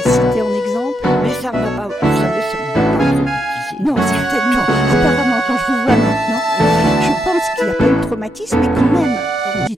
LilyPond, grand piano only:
\new Staff \with { instrumentName = "Grand piano" } { \clef bass \time 4/4 \key b \minor \tempo 4 = 124 <b,, b, d fis b fis'>8 r4. <fis,, fis, d fis b fis'>8 r8 <b,, b,>8 r8 | \key d \major <d, d e a d' fis'>8 r4 <a,, a, e a d' fis'>8 <cis, cis eis b cis' gis'>8 r4. | <fis, fis a cis' a'>8 r4 <cis, cis fis a cis' a'>8 <e, e gis b gis'>8 r4. | <a,, a, e a d' a'>8 r4 <e,, e, e a d' a'>8 <d, d e a d' fis'>8 r4. |
<a,, a, e b cis' a'>8 r4 <e,, e, e b cis' a'>8 <a,, a, e b cis' a'>8 r4 r32 b,,32 c,32 r32 | }